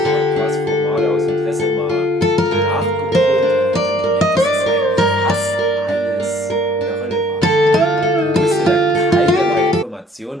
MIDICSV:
0, 0, Header, 1, 3, 480
1, 0, Start_track
1, 0, Key_signature, -2, "minor"
1, 0, Tempo, 614754
1, 37, Time_signature, 4, 2, 24, 8
1, 7682, End_track
2, 0, Start_track
2, 0, Title_t, "Steel-string acoustic guitar"
2, 0, Program_c, 0, 25
2, 0, Note_on_c, 0, 67, 77
2, 1724, Note_off_c, 0, 67, 0
2, 1733, Note_on_c, 0, 69, 83
2, 1848, Note_off_c, 0, 69, 0
2, 1859, Note_on_c, 0, 70, 82
2, 2417, Note_off_c, 0, 70, 0
2, 2457, Note_on_c, 0, 72, 92
2, 2927, Note_off_c, 0, 72, 0
2, 2930, Note_on_c, 0, 74, 90
2, 3285, Note_off_c, 0, 74, 0
2, 3288, Note_on_c, 0, 75, 100
2, 3406, Note_off_c, 0, 75, 0
2, 3409, Note_on_c, 0, 74, 100
2, 3784, Note_off_c, 0, 74, 0
2, 3784, Note_on_c, 0, 72, 100
2, 3888, Note_on_c, 0, 70, 99
2, 3897, Note_off_c, 0, 72, 0
2, 4129, Note_off_c, 0, 70, 0
2, 4134, Note_on_c, 0, 74, 92
2, 5533, Note_off_c, 0, 74, 0
2, 5801, Note_on_c, 0, 69, 108
2, 6044, Note_on_c, 0, 65, 92
2, 6045, Note_off_c, 0, 69, 0
2, 6418, Note_off_c, 0, 65, 0
2, 6418, Note_on_c, 0, 63, 92
2, 6526, Note_on_c, 0, 69, 94
2, 6533, Note_off_c, 0, 63, 0
2, 6645, Note_off_c, 0, 69, 0
2, 6645, Note_on_c, 0, 67, 90
2, 6763, Note_off_c, 0, 67, 0
2, 6764, Note_on_c, 0, 65, 80
2, 7094, Note_off_c, 0, 65, 0
2, 7122, Note_on_c, 0, 65, 80
2, 7242, Note_off_c, 0, 65, 0
2, 7248, Note_on_c, 0, 67, 98
2, 7594, Note_off_c, 0, 67, 0
2, 7597, Note_on_c, 0, 69, 88
2, 7682, Note_off_c, 0, 69, 0
2, 7682, End_track
3, 0, Start_track
3, 0, Title_t, "Nylon-string guitar"
3, 0, Program_c, 1, 24
3, 0, Note_on_c, 1, 62, 70
3, 0, Note_on_c, 1, 65, 57
3, 39, Note_on_c, 1, 50, 79
3, 44, Note_on_c, 1, 69, 64
3, 280, Note_off_c, 1, 62, 0
3, 283, Note_on_c, 1, 62, 69
3, 513, Note_off_c, 1, 69, 0
3, 522, Note_on_c, 1, 69, 68
3, 751, Note_off_c, 1, 65, 0
3, 760, Note_on_c, 1, 65, 65
3, 998, Note_off_c, 1, 62, 0
3, 1001, Note_on_c, 1, 62, 63
3, 1236, Note_off_c, 1, 69, 0
3, 1245, Note_on_c, 1, 69, 69
3, 1469, Note_off_c, 1, 65, 0
3, 1479, Note_on_c, 1, 65, 61
3, 1714, Note_off_c, 1, 69, 0
3, 1724, Note_on_c, 1, 69, 63
3, 1960, Note_off_c, 1, 69, 0
3, 1961, Note_on_c, 1, 43, 78
3, 1967, Note_on_c, 1, 70, 67
3, 2006, Note_off_c, 1, 65, 0
3, 2194, Note_off_c, 1, 62, 0
3, 2197, Note_on_c, 1, 58, 65
3, 2426, Note_off_c, 1, 70, 0
3, 2436, Note_on_c, 1, 70, 66
3, 2674, Note_on_c, 1, 62, 63
3, 2772, Note_off_c, 1, 50, 0
3, 2904, Note_off_c, 1, 58, 0
3, 2913, Note_on_c, 1, 58, 67
3, 3143, Note_off_c, 1, 70, 0
3, 3152, Note_on_c, 1, 70, 63
3, 3394, Note_off_c, 1, 62, 0
3, 3398, Note_on_c, 1, 62, 66
3, 3631, Note_off_c, 1, 70, 0
3, 3640, Note_on_c, 1, 70, 66
3, 3873, Note_off_c, 1, 43, 0
3, 3878, Note_off_c, 1, 70, 0
3, 3882, Note_on_c, 1, 43, 74
3, 3886, Note_on_c, 1, 70, 70
3, 4114, Note_off_c, 1, 58, 0
3, 4124, Note_on_c, 1, 58, 71
3, 4353, Note_off_c, 1, 70, 0
3, 4362, Note_on_c, 1, 70, 67
3, 4593, Note_off_c, 1, 62, 0
3, 4596, Note_on_c, 1, 62, 62
3, 4830, Note_off_c, 1, 58, 0
3, 4839, Note_on_c, 1, 58, 67
3, 5066, Note_off_c, 1, 70, 0
3, 5075, Note_on_c, 1, 70, 69
3, 5313, Note_off_c, 1, 62, 0
3, 5316, Note_on_c, 1, 62, 65
3, 5540, Note_off_c, 1, 70, 0
3, 5549, Note_on_c, 1, 70, 62
3, 5790, Note_on_c, 1, 50, 83
3, 5792, Note_off_c, 1, 70, 0
3, 5795, Note_on_c, 1, 69, 69
3, 5798, Note_off_c, 1, 43, 0
3, 5845, Note_off_c, 1, 58, 0
3, 6031, Note_off_c, 1, 62, 0
3, 6031, Note_on_c, 1, 62, 69
3, 6262, Note_off_c, 1, 69, 0
3, 6266, Note_on_c, 1, 69, 75
3, 6514, Note_on_c, 1, 65, 63
3, 6742, Note_off_c, 1, 62, 0
3, 6752, Note_on_c, 1, 62, 68
3, 6983, Note_off_c, 1, 69, 0
3, 6986, Note_on_c, 1, 69, 68
3, 7226, Note_off_c, 1, 65, 0
3, 7229, Note_on_c, 1, 65, 63
3, 7467, Note_off_c, 1, 69, 0
3, 7470, Note_on_c, 1, 69, 71
3, 7682, Note_off_c, 1, 50, 0
3, 7682, Note_off_c, 1, 62, 0
3, 7682, Note_off_c, 1, 65, 0
3, 7682, Note_off_c, 1, 69, 0
3, 7682, End_track
0, 0, End_of_file